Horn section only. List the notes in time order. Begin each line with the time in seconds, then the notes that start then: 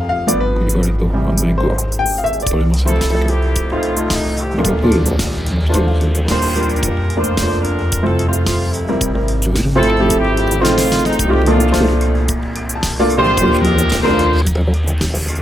2.86 C4 E4 A4
3.10 A4
3.30 C4 E4 G4
3.72 C4 F4
4.15 D#4
4.41 G4
4.59 A3 D4 F4
6.30 F4 G4 C5
6.74 D4 F4 A#4
7.17 F4 C5
7.61 D4 F4 A#4
8.03 C4 F4 A4
8.29 F4
8.47 F4
8.71 G3 A#3 E4
9.76 C4 E4 A4
10.19 C4 E4 G4
10.61 C4 F4
11.05 D#4
11.31 G4
11.48 A3 D4 F4
13.18 F4 G4 C5
13.60 D4 F4 A#4
14.01 F4 C5